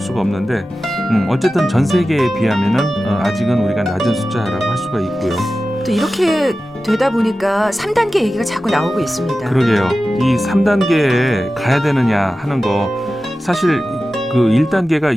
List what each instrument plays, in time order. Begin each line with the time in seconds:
Already playing: nylon-string guitar G2 F3 B3 D4, mandolin D5
0.23 nylon-string guitar F3 B3 D4
0.54 nylon-string guitar D3
0.70 nylon-string guitar F3 B3 D4
0.84 mandolin F5
0.97 nylon-string guitar G3 A#3 D#4
1.14 nylon-string guitar C3
1.44 mandolin G5
1.58 nylon-string guitar G3 A#3 D#4, mandolin D#5
1.74 nylon-string guitar G2
1.90 mandolin D5
2.03 nylon-string guitar G3 A#3 D#4
2.19 mandolin C5
2.34 nylon-string guitar C3
2.51 mandolin A#4
2.65 nylon-string guitar G3 A#3 D#4
2.78 mandolin D5
2.95 nylon-string guitar G2 G3 A#3 D#4
3.25 mandolin D#5
3.56 nylon-string guitar D3 F#3 C4 D#4
3.86 mandolin F#5
4.00 nylon-string guitar F#3 C4 D#4, mandolin D5
4.17 nylon-string guitar A2
4.46 nylon-string guitar F#3 C4 D#4, mandolin D#5
4.61 mandolin D#5
4.77 nylon-string guitar D3
5.06 nylon-string guitar F#3 C4 D#4
5.30 mandolin D5
5.37 nylon-string guitar A2 F#3 C4 D#4, mandolin C5
5.97 nylon-string guitar G3 A#3 F4 A4, mandolin D5
6.27 nylon-string guitar A#3 F4 A4, mandolin D5
6.59 nylon-string guitar D3
6.74 nylon-string guitar A#3 F4 A4
6.88 mandolin A#4
7.19 nylon-string guitar G3 A#3 F4 A4
7.62 nylon-string guitar A#3 F4 A4
7.79 nylon-string guitar D3
7.95 nylon-string guitar A#3 F4 A4
8.23 nylon-string guitar C4 D#4 G#4
8.40 nylon-string guitar F3
8.69 nylon-string guitar C4 D#4 G#4, mandolin D#5
9.00 nylon-string guitar C3
9.16 nylon-string guitar C4 D#4 G#4
9.29 mandolin C5
9.60 nylon-string guitar A#2 F3 G#3 D4, mandolin A#4
9.76 mandolin A#4
9.90 mandolin G#4
10.04 nylon-string guitar F3 G#3 D4
10.20 nylon-string guitar F2, mandolin C5
10.37 nylon-string guitar F3 G#3 D4
10.65 nylon-string guitar A#3 D4 G4
10.81 nylon-string guitar D#3, mandolin D5
11.10 nylon-string guitar A#3 D4 G4, mandolin D5
11.42 nylon-string guitar A#2
11.57 nylon-string guitar A#3 D4 G4
11.71 mandolin A#4
12.02 nylon-string guitar D#3 A#3 D4 G4
12.46 nylon-string guitar A#3 D4 G4
12.63 nylon-string guitar A#2, mandolin C5
12.79 nylon-string guitar A#3 D4 G4
13.07 nylon-string guitar A#3 C#4 G4
13.24 nylon-string guitar D#3, mandolin C#5
13.53 mandolin D#5
13.67 nylon-string guitar A#3 C#4 G4
13.84 nylon-string guitar A#2
14.00 nylon-string guitar A#3 C#4 G4
14.14 nylon-string guitar A#3 C#4 G4, mandolin C#5
14.44 nylon-string guitar D#3
14.74 nylon-string guitar A#3 C#4 G4